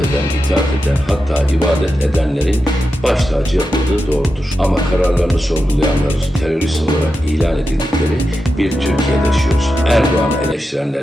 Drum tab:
CC |x---------------|----------------|----------------|----------------|
HH |x-xxx-xxx-xxxxxx|x-xxxxxxx-xxxxxx|x-xxx-xxx-xxxxxx|x-xxxxxxx-xxxxxx|
SD |----o-------o---|----o------oo---|----o-------o---|----o------oo---|
BD |o------oo-------|o-----o-o-------|o------oo-------|o-----o-o-------|

CC |----------------|
HH |x-xxx-xxx-xxxxxx|
SD |----o-------o---|
BD |o------oo-------|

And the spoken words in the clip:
eden, itaat eden, hatta ibadet edenlerin baş tacı yapıldığı doğrudur. Ama kararlarını sorgulayanlar terörist olarak ilan edildikleri bir Türkiye'de yaşıyoruz. Erdoğan'ı eleştirenler